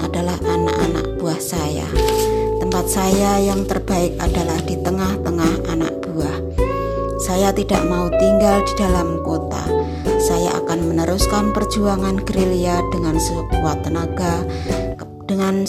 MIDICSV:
0, 0, Header, 1, 6, 480
1, 0, Start_track
1, 0, Tempo, 771208
1, 1217, Time_signature, 12, 3, 24, 8
1, 9307, End_track
2, 0, Start_track
2, 0, Title_t, "Upright piano"
2, 0, Program_c, 0, 0
2, 7951, Note_on_c, 0, 84, 69
2, 8175, Note_off_c, 0, 84, 0
2, 8186, Note_on_c, 0, 81, 67
2, 8400, Note_on_c, 0, 78, 45
2, 8412, Note_off_c, 0, 81, 0
2, 8425, Note_on_c, 0, 79, 75
2, 8426, Note_off_c, 0, 78, 0
2, 9117, Note_off_c, 0, 79, 0
2, 9143, Note_on_c, 0, 76, 53
2, 9307, Note_off_c, 0, 76, 0
2, 9307, End_track
3, 0, Start_track
3, 0, Title_t, "Clean electric guitar"
3, 0, Program_c, 1, 27
3, 0, Note_on_c, 1, 73, 80
3, 276, Note_on_c, 1, 69, 61
3, 291, Note_off_c, 1, 73, 0
3, 491, Note_off_c, 1, 69, 0
3, 511, Note_on_c, 1, 67, 62
3, 959, Note_off_c, 1, 67, 0
3, 1221, Note_on_c, 1, 69, 88
3, 2634, Note_off_c, 1, 69, 0
3, 4098, Note_on_c, 1, 73, 76
3, 4814, Note_off_c, 1, 73, 0
3, 4817, Note_on_c, 1, 75, 93
3, 5039, Note_off_c, 1, 75, 0
3, 5057, Note_on_c, 1, 76, 79
3, 5298, Note_off_c, 1, 76, 0
3, 5300, Note_on_c, 1, 73, 76
3, 5992, Note_off_c, 1, 73, 0
3, 6030, Note_on_c, 1, 69, 68
3, 6093, Note_off_c, 1, 69, 0
3, 6268, Note_on_c, 1, 69, 64
3, 6715, Note_off_c, 1, 69, 0
3, 6975, Note_on_c, 1, 73, 88
3, 8388, Note_off_c, 1, 73, 0
3, 9307, End_track
4, 0, Start_track
4, 0, Title_t, "Tine electric piano"
4, 0, Program_c, 2, 4
4, 13, Note_on_c, 2, 61, 43
4, 13, Note_on_c, 2, 67, 38
4, 14, Note_on_c, 2, 66, 42
4, 16, Note_on_c, 2, 71, 50
4, 195, Note_off_c, 2, 61, 0
4, 195, Note_off_c, 2, 67, 0
4, 196, Note_off_c, 2, 66, 0
4, 197, Note_off_c, 2, 71, 0
4, 246, Note_on_c, 2, 61, 40
4, 248, Note_on_c, 2, 67, 41
4, 250, Note_on_c, 2, 66, 38
4, 251, Note_on_c, 2, 71, 47
4, 432, Note_off_c, 2, 61, 0
4, 433, Note_off_c, 2, 67, 0
4, 434, Note_off_c, 2, 66, 0
4, 434, Note_off_c, 2, 71, 0
4, 483, Note_on_c, 2, 61, 50
4, 483, Note_on_c, 2, 66, 39
4, 483, Note_on_c, 2, 67, 44
4, 488, Note_on_c, 2, 71, 51
4, 670, Note_off_c, 2, 61, 0
4, 670, Note_off_c, 2, 66, 0
4, 670, Note_off_c, 2, 67, 0
4, 673, Note_off_c, 2, 71, 0
4, 718, Note_on_c, 2, 66, 39
4, 720, Note_on_c, 2, 61, 45
4, 723, Note_on_c, 2, 67, 40
4, 724, Note_on_c, 2, 71, 44
4, 908, Note_off_c, 2, 66, 0
4, 909, Note_off_c, 2, 61, 0
4, 910, Note_off_c, 2, 67, 0
4, 911, Note_off_c, 2, 71, 0
4, 960, Note_on_c, 2, 61, 48
4, 962, Note_on_c, 2, 66, 43
4, 965, Note_on_c, 2, 67, 45
4, 967, Note_on_c, 2, 71, 50
4, 1149, Note_off_c, 2, 61, 0
4, 1150, Note_off_c, 2, 66, 0
4, 1151, Note_off_c, 2, 67, 0
4, 1152, Note_off_c, 2, 71, 0
4, 1197, Note_on_c, 2, 61, 62
4, 1198, Note_on_c, 2, 66, 55
4, 1199, Note_on_c, 2, 71, 64
4, 1201, Note_on_c, 2, 67, 57
4, 1387, Note_off_c, 2, 61, 0
4, 1388, Note_off_c, 2, 66, 0
4, 1388, Note_off_c, 2, 71, 0
4, 1389, Note_off_c, 2, 67, 0
4, 1439, Note_on_c, 2, 61, 45
4, 1441, Note_on_c, 2, 66, 37
4, 1442, Note_on_c, 2, 67, 39
4, 1445, Note_on_c, 2, 71, 53
4, 1628, Note_off_c, 2, 61, 0
4, 1629, Note_off_c, 2, 66, 0
4, 1630, Note_off_c, 2, 67, 0
4, 1631, Note_off_c, 2, 71, 0
4, 1689, Note_on_c, 2, 61, 46
4, 1692, Note_on_c, 2, 66, 41
4, 1694, Note_on_c, 2, 67, 42
4, 1694, Note_on_c, 2, 71, 45
4, 1873, Note_off_c, 2, 61, 0
4, 1875, Note_off_c, 2, 66, 0
4, 1876, Note_off_c, 2, 67, 0
4, 1876, Note_off_c, 2, 71, 0
4, 1928, Note_on_c, 2, 61, 52
4, 1929, Note_on_c, 2, 66, 48
4, 1932, Note_on_c, 2, 67, 51
4, 1934, Note_on_c, 2, 71, 59
4, 2112, Note_off_c, 2, 61, 0
4, 2113, Note_off_c, 2, 66, 0
4, 2114, Note_off_c, 2, 67, 0
4, 2115, Note_off_c, 2, 71, 0
4, 2171, Note_on_c, 2, 61, 54
4, 2171, Note_on_c, 2, 66, 50
4, 2173, Note_on_c, 2, 67, 51
4, 2176, Note_on_c, 2, 71, 61
4, 2354, Note_off_c, 2, 61, 0
4, 2354, Note_off_c, 2, 66, 0
4, 2355, Note_off_c, 2, 67, 0
4, 2356, Note_off_c, 2, 71, 0
4, 2411, Note_on_c, 2, 61, 52
4, 2413, Note_on_c, 2, 66, 45
4, 2415, Note_on_c, 2, 67, 50
4, 2417, Note_on_c, 2, 71, 55
4, 2594, Note_off_c, 2, 61, 0
4, 2595, Note_off_c, 2, 66, 0
4, 2596, Note_off_c, 2, 67, 0
4, 2597, Note_off_c, 2, 71, 0
4, 2649, Note_on_c, 2, 61, 54
4, 2651, Note_on_c, 2, 66, 52
4, 2652, Note_on_c, 2, 67, 53
4, 2655, Note_on_c, 2, 71, 58
4, 2832, Note_off_c, 2, 61, 0
4, 2834, Note_off_c, 2, 66, 0
4, 2834, Note_off_c, 2, 67, 0
4, 2836, Note_off_c, 2, 71, 0
4, 2893, Note_on_c, 2, 61, 53
4, 2895, Note_on_c, 2, 66, 49
4, 2896, Note_on_c, 2, 67, 53
4, 2899, Note_on_c, 2, 71, 56
4, 3075, Note_off_c, 2, 61, 0
4, 3076, Note_off_c, 2, 66, 0
4, 3076, Note_off_c, 2, 67, 0
4, 3077, Note_off_c, 2, 71, 0
4, 3137, Note_on_c, 2, 61, 55
4, 3138, Note_on_c, 2, 67, 48
4, 3139, Note_on_c, 2, 66, 50
4, 3144, Note_on_c, 2, 71, 60
4, 3316, Note_off_c, 2, 61, 0
4, 3317, Note_off_c, 2, 66, 0
4, 3317, Note_off_c, 2, 67, 0
4, 3320, Note_off_c, 2, 71, 0
4, 3373, Note_on_c, 2, 61, 60
4, 3378, Note_on_c, 2, 66, 52
4, 3378, Note_on_c, 2, 67, 54
4, 3381, Note_on_c, 2, 71, 66
4, 3554, Note_off_c, 2, 61, 0
4, 3557, Note_off_c, 2, 66, 0
4, 3557, Note_off_c, 2, 67, 0
4, 3558, Note_off_c, 2, 71, 0
4, 3613, Note_on_c, 2, 61, 56
4, 3617, Note_on_c, 2, 67, 48
4, 3617, Note_on_c, 2, 76, 51
4, 3618, Note_on_c, 2, 66, 47
4, 3619, Note_on_c, 2, 71, 60
4, 3794, Note_off_c, 2, 61, 0
4, 3797, Note_off_c, 2, 66, 0
4, 3797, Note_off_c, 2, 67, 0
4, 3797, Note_off_c, 2, 71, 0
4, 3852, Note_on_c, 2, 61, 59
4, 3853, Note_on_c, 2, 66, 55
4, 3855, Note_on_c, 2, 67, 53
4, 3855, Note_on_c, 2, 71, 63
4, 4034, Note_off_c, 2, 61, 0
4, 4034, Note_off_c, 2, 66, 0
4, 4035, Note_off_c, 2, 67, 0
4, 4035, Note_off_c, 2, 71, 0
4, 4071, Note_off_c, 2, 76, 0
4, 4092, Note_on_c, 2, 61, 62
4, 4097, Note_on_c, 2, 71, 68
4, 4098, Note_on_c, 2, 66, 55
4, 4098, Note_on_c, 2, 67, 57
4, 4274, Note_off_c, 2, 61, 0
4, 4276, Note_off_c, 2, 66, 0
4, 4276, Note_off_c, 2, 67, 0
4, 4276, Note_off_c, 2, 71, 0
4, 4334, Note_on_c, 2, 61, 46
4, 4334, Note_on_c, 2, 67, 42
4, 4336, Note_on_c, 2, 66, 43
4, 4337, Note_on_c, 2, 71, 54
4, 4514, Note_off_c, 2, 67, 0
4, 4515, Note_off_c, 2, 61, 0
4, 4516, Note_off_c, 2, 66, 0
4, 4516, Note_off_c, 2, 71, 0
4, 4568, Note_on_c, 2, 66, 45
4, 4569, Note_on_c, 2, 61, 42
4, 4571, Note_on_c, 2, 67, 41
4, 4574, Note_on_c, 2, 71, 55
4, 4751, Note_off_c, 2, 66, 0
4, 4752, Note_off_c, 2, 61, 0
4, 4753, Note_off_c, 2, 67, 0
4, 4754, Note_off_c, 2, 71, 0
4, 4806, Note_on_c, 2, 61, 47
4, 4808, Note_on_c, 2, 66, 42
4, 4811, Note_on_c, 2, 67, 41
4, 4811, Note_on_c, 2, 71, 52
4, 4990, Note_off_c, 2, 61, 0
4, 4991, Note_off_c, 2, 66, 0
4, 4993, Note_off_c, 2, 67, 0
4, 4993, Note_off_c, 2, 71, 0
4, 5047, Note_on_c, 2, 66, 47
4, 5048, Note_on_c, 2, 61, 50
4, 5051, Note_on_c, 2, 67, 44
4, 5053, Note_on_c, 2, 71, 57
4, 5231, Note_off_c, 2, 61, 0
4, 5231, Note_off_c, 2, 66, 0
4, 5233, Note_off_c, 2, 67, 0
4, 5234, Note_off_c, 2, 71, 0
4, 5290, Note_on_c, 2, 66, 45
4, 5291, Note_on_c, 2, 61, 43
4, 5291, Note_on_c, 2, 67, 41
4, 5296, Note_on_c, 2, 71, 51
4, 5472, Note_off_c, 2, 61, 0
4, 5472, Note_off_c, 2, 66, 0
4, 5473, Note_off_c, 2, 67, 0
4, 5475, Note_off_c, 2, 71, 0
4, 5531, Note_on_c, 2, 61, 46
4, 5533, Note_on_c, 2, 66, 45
4, 5534, Note_on_c, 2, 67, 44
4, 5536, Note_on_c, 2, 71, 58
4, 5713, Note_off_c, 2, 61, 0
4, 5713, Note_off_c, 2, 66, 0
4, 5714, Note_off_c, 2, 67, 0
4, 5715, Note_off_c, 2, 71, 0
4, 5762, Note_on_c, 2, 61, 47
4, 5764, Note_on_c, 2, 66, 44
4, 5766, Note_on_c, 2, 67, 44
4, 5770, Note_on_c, 2, 71, 50
4, 5948, Note_off_c, 2, 61, 0
4, 5949, Note_off_c, 2, 66, 0
4, 5950, Note_off_c, 2, 67, 0
4, 5952, Note_off_c, 2, 71, 0
4, 6009, Note_on_c, 2, 61, 46
4, 6009, Note_on_c, 2, 66, 41
4, 6011, Note_on_c, 2, 67, 38
4, 6013, Note_on_c, 2, 71, 52
4, 6191, Note_off_c, 2, 61, 0
4, 6191, Note_off_c, 2, 66, 0
4, 6192, Note_off_c, 2, 67, 0
4, 6193, Note_off_c, 2, 71, 0
4, 6251, Note_on_c, 2, 61, 54
4, 6251, Note_on_c, 2, 66, 46
4, 6251, Note_on_c, 2, 67, 46
4, 6257, Note_on_c, 2, 71, 57
4, 6432, Note_off_c, 2, 61, 0
4, 6432, Note_off_c, 2, 66, 0
4, 6432, Note_off_c, 2, 67, 0
4, 6435, Note_off_c, 2, 71, 0
4, 6495, Note_on_c, 2, 61, 42
4, 6495, Note_on_c, 2, 66, 39
4, 6499, Note_on_c, 2, 67, 42
4, 6502, Note_on_c, 2, 71, 50
4, 6674, Note_off_c, 2, 61, 0
4, 6674, Note_off_c, 2, 66, 0
4, 6676, Note_off_c, 2, 67, 0
4, 6677, Note_off_c, 2, 71, 0
4, 6730, Note_on_c, 2, 61, 48
4, 6735, Note_on_c, 2, 66, 47
4, 6736, Note_on_c, 2, 67, 45
4, 6739, Note_on_c, 2, 71, 54
4, 6912, Note_off_c, 2, 61, 0
4, 6914, Note_off_c, 2, 66, 0
4, 6915, Note_off_c, 2, 67, 0
4, 6916, Note_off_c, 2, 71, 0
4, 6965, Note_on_c, 2, 61, 57
4, 6969, Note_on_c, 2, 67, 53
4, 6970, Note_on_c, 2, 66, 55
4, 6974, Note_on_c, 2, 71, 62
4, 7149, Note_off_c, 2, 61, 0
4, 7151, Note_off_c, 2, 66, 0
4, 7151, Note_off_c, 2, 67, 0
4, 7153, Note_off_c, 2, 71, 0
4, 7207, Note_on_c, 2, 66, 42
4, 7208, Note_on_c, 2, 61, 45
4, 7210, Note_on_c, 2, 67, 42
4, 7210, Note_on_c, 2, 71, 52
4, 7390, Note_off_c, 2, 61, 0
4, 7390, Note_off_c, 2, 66, 0
4, 7391, Note_off_c, 2, 67, 0
4, 7391, Note_off_c, 2, 71, 0
4, 7443, Note_on_c, 2, 67, 41
4, 7444, Note_on_c, 2, 66, 43
4, 7445, Note_on_c, 2, 61, 42
4, 7451, Note_on_c, 2, 71, 49
4, 7628, Note_off_c, 2, 66, 0
4, 7628, Note_off_c, 2, 67, 0
4, 7629, Note_off_c, 2, 61, 0
4, 7631, Note_off_c, 2, 71, 0
4, 7682, Note_on_c, 2, 61, 55
4, 7683, Note_on_c, 2, 66, 52
4, 7683, Note_on_c, 2, 67, 53
4, 7686, Note_on_c, 2, 71, 62
4, 7867, Note_off_c, 2, 61, 0
4, 7867, Note_off_c, 2, 66, 0
4, 7867, Note_off_c, 2, 67, 0
4, 7869, Note_off_c, 2, 71, 0
4, 7923, Note_on_c, 2, 61, 57
4, 7924, Note_on_c, 2, 66, 55
4, 7928, Note_on_c, 2, 67, 51
4, 7929, Note_on_c, 2, 71, 59
4, 8107, Note_off_c, 2, 61, 0
4, 8108, Note_off_c, 2, 66, 0
4, 8110, Note_off_c, 2, 67, 0
4, 8110, Note_off_c, 2, 71, 0
4, 8164, Note_on_c, 2, 61, 45
4, 8166, Note_on_c, 2, 66, 49
4, 8166, Note_on_c, 2, 67, 46
4, 8171, Note_on_c, 2, 71, 52
4, 8348, Note_off_c, 2, 61, 0
4, 8349, Note_off_c, 2, 66, 0
4, 8349, Note_off_c, 2, 67, 0
4, 8352, Note_off_c, 2, 71, 0
4, 8408, Note_on_c, 2, 66, 53
4, 8409, Note_on_c, 2, 61, 55
4, 8410, Note_on_c, 2, 67, 49
4, 8414, Note_on_c, 2, 71, 59
4, 8590, Note_off_c, 2, 61, 0
4, 8590, Note_off_c, 2, 66, 0
4, 8591, Note_off_c, 2, 67, 0
4, 8593, Note_off_c, 2, 71, 0
4, 8649, Note_on_c, 2, 61, 55
4, 8651, Note_on_c, 2, 66, 50
4, 8651, Note_on_c, 2, 67, 43
4, 8654, Note_on_c, 2, 71, 62
4, 8830, Note_off_c, 2, 61, 0
4, 8831, Note_off_c, 2, 66, 0
4, 8832, Note_off_c, 2, 67, 0
4, 8833, Note_off_c, 2, 71, 0
4, 8879, Note_on_c, 2, 61, 50
4, 8881, Note_on_c, 2, 67, 48
4, 8883, Note_on_c, 2, 71, 63
4, 8884, Note_on_c, 2, 66, 42
4, 9065, Note_off_c, 2, 61, 0
4, 9066, Note_off_c, 2, 67, 0
4, 9067, Note_off_c, 2, 71, 0
4, 9068, Note_off_c, 2, 66, 0
4, 9119, Note_on_c, 2, 61, 56
4, 9121, Note_on_c, 2, 66, 52
4, 9124, Note_on_c, 2, 67, 49
4, 9129, Note_on_c, 2, 71, 58
4, 9305, Note_off_c, 2, 61, 0
4, 9306, Note_off_c, 2, 66, 0
4, 9307, Note_off_c, 2, 67, 0
4, 9307, Note_off_c, 2, 71, 0
4, 9307, End_track
5, 0, Start_track
5, 0, Title_t, "Fingered electric bass"
5, 0, Program_c, 3, 33
5, 0, Note_on_c, 3, 40, 76
5, 233, Note_off_c, 3, 40, 0
5, 255, Note_on_c, 3, 40, 79
5, 477, Note_off_c, 3, 40, 0
5, 493, Note_on_c, 3, 33, 81
5, 716, Note_off_c, 3, 33, 0
5, 977, Note_on_c, 3, 40, 68
5, 1198, Note_off_c, 3, 40, 0
5, 1215, Note_on_c, 3, 33, 72
5, 1911, Note_off_c, 3, 33, 0
5, 1934, Note_on_c, 3, 33, 64
5, 2630, Note_off_c, 3, 33, 0
5, 2655, Note_on_c, 3, 40, 72
5, 3110, Note_off_c, 3, 40, 0
5, 3137, Note_on_c, 3, 40, 79
5, 3357, Note_off_c, 3, 40, 0
5, 3376, Note_on_c, 3, 33, 79
5, 3597, Note_off_c, 3, 33, 0
5, 3864, Note_on_c, 3, 40, 64
5, 4081, Note_off_c, 3, 40, 0
5, 4095, Note_on_c, 3, 33, 81
5, 4790, Note_off_c, 3, 33, 0
5, 4816, Note_on_c, 3, 33, 72
5, 5510, Note_off_c, 3, 33, 0
5, 5537, Note_on_c, 3, 40, 76
5, 5990, Note_off_c, 3, 40, 0
5, 6010, Note_on_c, 3, 40, 81
5, 6232, Note_off_c, 3, 40, 0
5, 6251, Note_on_c, 3, 33, 90
5, 6473, Note_off_c, 3, 33, 0
5, 6727, Note_on_c, 3, 40, 63
5, 6950, Note_off_c, 3, 40, 0
5, 6975, Note_on_c, 3, 33, 87
5, 7669, Note_off_c, 3, 33, 0
5, 7691, Note_on_c, 3, 33, 71
5, 8386, Note_off_c, 3, 33, 0
5, 8418, Note_on_c, 3, 40, 73
5, 8870, Note_off_c, 3, 40, 0
5, 8889, Note_on_c, 3, 40, 79
5, 9111, Note_off_c, 3, 40, 0
5, 9135, Note_on_c, 3, 33, 80
5, 9307, Note_off_c, 3, 33, 0
5, 9307, End_track
6, 0, Start_track
6, 0, Title_t, "Drums"
6, 259, Note_on_c, 9, 42, 47
6, 322, Note_off_c, 9, 42, 0
6, 495, Note_on_c, 9, 42, 68
6, 505, Note_on_c, 9, 38, 81
6, 557, Note_off_c, 9, 42, 0
6, 567, Note_off_c, 9, 38, 0
6, 974, Note_on_c, 9, 42, 52
6, 984, Note_on_c, 9, 38, 28
6, 1036, Note_off_c, 9, 42, 0
6, 1046, Note_off_c, 9, 38, 0
6, 1214, Note_on_c, 9, 42, 70
6, 1217, Note_on_c, 9, 36, 87
6, 1277, Note_off_c, 9, 42, 0
6, 1279, Note_off_c, 9, 36, 0
6, 1692, Note_on_c, 9, 42, 48
6, 1754, Note_off_c, 9, 42, 0
6, 1934, Note_on_c, 9, 42, 69
6, 1944, Note_on_c, 9, 38, 89
6, 1996, Note_off_c, 9, 42, 0
6, 2006, Note_off_c, 9, 38, 0
6, 2416, Note_on_c, 9, 42, 43
6, 2478, Note_off_c, 9, 42, 0
6, 2651, Note_on_c, 9, 42, 66
6, 2655, Note_on_c, 9, 36, 92
6, 2713, Note_off_c, 9, 42, 0
6, 2718, Note_off_c, 9, 36, 0
6, 3135, Note_on_c, 9, 42, 45
6, 3197, Note_off_c, 9, 42, 0
6, 3377, Note_on_c, 9, 42, 63
6, 3387, Note_on_c, 9, 38, 93
6, 3439, Note_off_c, 9, 42, 0
6, 3449, Note_off_c, 9, 38, 0
6, 3857, Note_on_c, 9, 42, 50
6, 3919, Note_off_c, 9, 42, 0
6, 4095, Note_on_c, 9, 42, 68
6, 4096, Note_on_c, 9, 36, 89
6, 4157, Note_off_c, 9, 42, 0
6, 4158, Note_off_c, 9, 36, 0
6, 4574, Note_on_c, 9, 42, 46
6, 4636, Note_off_c, 9, 42, 0
6, 4808, Note_on_c, 9, 42, 64
6, 4818, Note_on_c, 9, 38, 93
6, 4870, Note_off_c, 9, 42, 0
6, 4880, Note_off_c, 9, 38, 0
6, 5292, Note_on_c, 9, 42, 47
6, 5354, Note_off_c, 9, 42, 0
6, 5529, Note_on_c, 9, 42, 74
6, 5535, Note_on_c, 9, 36, 83
6, 5591, Note_off_c, 9, 42, 0
6, 5597, Note_off_c, 9, 36, 0
6, 6015, Note_on_c, 9, 42, 48
6, 6077, Note_off_c, 9, 42, 0
6, 6254, Note_on_c, 9, 42, 67
6, 6264, Note_on_c, 9, 38, 87
6, 6316, Note_off_c, 9, 42, 0
6, 6326, Note_off_c, 9, 38, 0
6, 6734, Note_on_c, 9, 42, 55
6, 6796, Note_off_c, 9, 42, 0
6, 6976, Note_on_c, 9, 36, 88
6, 6976, Note_on_c, 9, 42, 61
6, 7038, Note_off_c, 9, 36, 0
6, 7038, Note_off_c, 9, 42, 0
6, 7460, Note_on_c, 9, 42, 49
6, 7522, Note_off_c, 9, 42, 0
6, 7697, Note_on_c, 9, 42, 65
6, 7707, Note_on_c, 9, 38, 80
6, 7760, Note_off_c, 9, 42, 0
6, 7770, Note_off_c, 9, 38, 0
6, 8176, Note_on_c, 9, 36, 59
6, 8177, Note_on_c, 9, 42, 44
6, 8238, Note_off_c, 9, 36, 0
6, 8239, Note_off_c, 9, 42, 0
6, 8416, Note_on_c, 9, 36, 88
6, 8419, Note_on_c, 9, 42, 60
6, 8478, Note_off_c, 9, 36, 0
6, 8481, Note_off_c, 9, 42, 0
6, 8898, Note_on_c, 9, 42, 42
6, 8960, Note_off_c, 9, 42, 0
6, 9140, Note_on_c, 9, 42, 67
6, 9150, Note_on_c, 9, 38, 86
6, 9202, Note_off_c, 9, 42, 0
6, 9212, Note_off_c, 9, 38, 0
6, 9307, End_track
0, 0, End_of_file